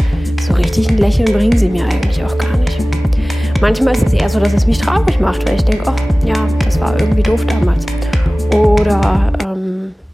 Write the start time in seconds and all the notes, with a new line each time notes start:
0.00 D2, finger snap, kick, shaker
0.13 D4, low conga
0.25 high conga, shaker
0.38 finger snap, shaker
0.50 C5, kick, shaker
0.63 A4, finger snap, low conga
0.76 A4, high conga, shaker
0.89 finger snap, kick, low conga, shaker
1.01 D5, kick, shaker
1.27 A1 C5, finger snap, shaker
1.40 shaker
1.52 D4, finger snap, kick, shaker
1.65 A4, high conga
1.78 C2, shaker
1.91 D5, finger snap, shaker
2.03 D2 C3 F3 D4 C5, finger snap, kick, shaker
2.16 A4, low conga
2.28 A4, shaker
2.42 finger snap, high conga, shaker
2.54 D5, kick, shaker
2.67 finger snap, low conga
2.79 D4, high conga, shaker
2.93 finger snap, low conga, shaker
3.05 kick, shaker
3.18 D4, high conga
3.30 finger snap, shaker
3.43 high conga, shaker
3.56 C5, finger snap, kick, shaker
3.68 A4, low conga
3.81 A1 A4, shaker
3.94 finger snap, shaker
4.06 D2 D5, kick, shaker
4.19 finger snap, low conga
4.32 D4, shaker
4.45 finger snap, shaker
4.57 kick, shaker
4.71 D4, low conga
4.82 finger snap, high conga, shaker
4.96 kick, low conga, shaker
5.08 C5, finger snap, kick, shaker
5.21 A4
5.34 A1 A4, shaker
5.47 finger snap, shaker
5.59 D5, kick, shaker
5.72 finger snap, high conga
5.84 C2 D4, shaker
5.98 finger snap, shaker
6.10 D2, kick, shaker
6.23 D4, low conga
6.35 finger snap, shaker
6.49 high conga, shaker
6.61 C5, finger snap, kick, shaker
6.74 A4, low conga
6.86 A4, high conga, shaker
6.99 finger snap, low conga, shaker
7.12 D5, kick, shaker
7.25 finger snap, high conga
7.37 D4, shaker
7.50 finger snap, high conga, shaker
7.62 kick, shaker
7.76 D4, low conga
7.88 A1, finger snap, shaker
8.01 shaker
8.13 D2 C5, finger snap, kick, shaker
8.26 A4, low conga
8.39 A4, high conga, shaker
8.52 finger snap, high conga, shaker
8.64 D5, kick, shaker
8.77 finger snap, low conga
8.89 D4, high conga, shaker
9.03 finger snap, kick, low conga, shaker
9.15 kick, shaker
9.28 D4
9.40 A1 A4, finger snap, shaker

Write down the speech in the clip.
so richtig ein Lächeln bringen sie mir eigentlich auch gar nicht. Manchmal ist es eher so, dass es mich traurig macht, weil ich denke, oh ja, das war irgendwie doof damals. Oder ähm,